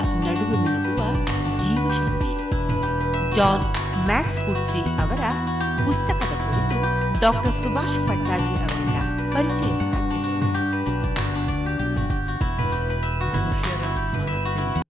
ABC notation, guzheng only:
X:1
M:4/4
L:1/16
Q:"Swing 16ths" 1/4=97
K:Em
V:1 name="Guzheng"
F D F F G B D d F D F B G B D B | E B G B e F E f F E G B e F E f | F E F F G B E e F E F B G B E B | D B G B d F D f F D G B d F D f |
F D F F G B D d F D d G G F G F | E B G B e F E f F E G B e F E f |]